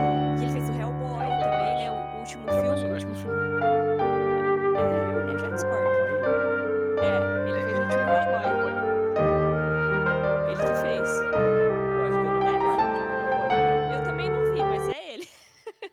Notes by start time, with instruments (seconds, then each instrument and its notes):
Already playing: grand piano D2 D3 A3 D4 F#4 D5 F#5
1.20 grand piano G5
1.30 grand piano F#5
1.41 grand piano D#5
1.52 grand piano F#5
2.48 grand piano G2 D5
3.26 grand piano D3, flute A#4
3.61 flute A4, grand piano F5
3.99 grand piano A#3 D4 G5, flute G4
4.75 grand piano G2 D5, flute A4
5.14 flute A#4
5.51 grand piano F#3, flute C5
5.86 grand piano C5
6.23 grand piano C4 D4 D5, flute A#4
6.65 flute A4
6.97 grand piano G2 D5, flute A#4
7.36 flute C5
7.73 grand piano G3
7.89 grand piano D#5
8.07 grand piano F5
8.44 grand piano A#3 G4 G5, flute A#4
8.82 flute A4
9.16 grand piano D#2 D#5, flute G4
9.53 flute A#4
9.90 grand piano G3
10.06 grand piano C5
10.23 grand piano D5
10.59 grand piano A#3 G4 D#5, flute C5
10.97 flute A#4
11.33 grand piano C2 D#5, flute A4
11.70 flute G4
12.08 grand piano G3
12.41 grand piano G5
12.60 grand piano A#5
12.78 grand piano A3 A4 A5, flute C5
13.32 grand piano G5
13.50 grand piano D2 F#5, flute A4
13.88 flute A#4
14.24 grand piano F#3, flute A4
14.59 flute G4, grand piano G5